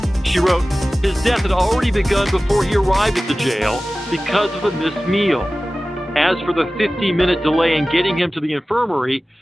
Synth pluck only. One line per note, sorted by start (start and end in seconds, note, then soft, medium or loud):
0.03 0.08 G3 loud
0.15 0.17 C4 medium
0.37 0.44 D#4 loud
0.48 0.51 G3 medium
0.59 0.64 C4 loud
0.70 0.75 G3 loud
0.82 0.84 C4 medium
1.04 1.11 D#4 loud
1.15 1.18 G3 medium
1.26 1.31 C4 loud
1.38 1.42 G3 loud
1.49 1.52 C4 medium
1.71 1.78 D#4 loud
1.82 1.85 A#3 medium
1.94 1.98 C4 loud
2.05 2.09 A#3 loud
2.16 2.19 C4 medium
2.38 2.45 F4 loud
2.50 2.52 A#3 medium
2.61 2.65 C4 loud
2.72 2.76 A#3 loud
2.83 2.86 C4 medium
3.05 3.12 F4 loud
3.17 3.19 A#3 medium
3.28 3.32 C4 loud
3.39 3.44 A#3 loud
3.50 3.53 C4 medium
3.62 3.66 A#3 loud
3.73 3.75 D4 medium
3.95 4.02 F4 loud
4.06 4.09 A#3 medium
4.18 4.22 D4 medium
4.29 4.33 A#3 loud
4.40 4.43 D4 medium
4.62 4.69 F4 loud
4.74 4.76 A#3 medium
4.85 4.89 D4 loud
4.96 5.00 A#3 loud
5.07 5.10 D4 medium
5.29 5.36 F4 loud
5.41 5.43 A#3 medium
5.52 5.56 D4 loud
5.63 5.67 A#3 medium
5.74 5.77 D4 medium
5.97 6.03 F4 loud
6.08 6.10 A#3 medium
6.19 6.23 D4 loud
6.30 6.35 A#3 loud
6.41 6.44 D4 medium
6.64 6.70 F4 loud
6.75 6.78 A#3 medium
6.86 6.91 D4 loud
6.97 7.02 A#3 loud
7.08 7.11 D4 medium
7.31 7.38 F4 loud
7.42 7.45 A#3 medium
7.53 7.58 D4 loud
7.64 7.69 A#3 medium
7.76 7.78 D4 medium
7.98 8.05 F4 loud
8.09 8.12 A#3 medium